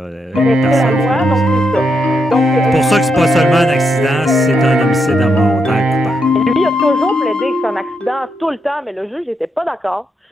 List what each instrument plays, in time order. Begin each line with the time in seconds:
0.35 cello C3, marimba C4, clarinet C5, flute D#5
0.63 marimba D#4, flute F5
0.92 marimba D4, flute A#5
0.96 flute G5
1.19 cello G2, marimba D#4, flute A#5
1.47 marimba D#4, flute C6
1.75 cello C3, marimba G4, clarinet D5, flute A#5
2.04 marimba D#4
2.31 cello C3, marimba C4, clarinet C5, flute G5
2.87 marimba D4
3.14 cello C3, marimba D#4, flute F5
3.43 marimba F4
3.70 cello C3
3.98 marimba G#4
4.25 cello C3, marimba C4, clarinet A#4, flute F5
4.31 flute D#5
4.53 marimba D#4, flute G5
4.58 flute F5
4.81 marimba D4, flute G5
5.09 cello G2, marimba D#4, flute F5
5.14 flute D#5
5.37 marimba D#4, flute F5
5.65 cello C3, marimba G4, flute G5
5.93 marimba D#4
6.08 flute A#5
6.22 marimba C4, flute C6
6.80 marimba D4
7.09 marimba D#4
7.39 marimba F4
8.01 marimba G4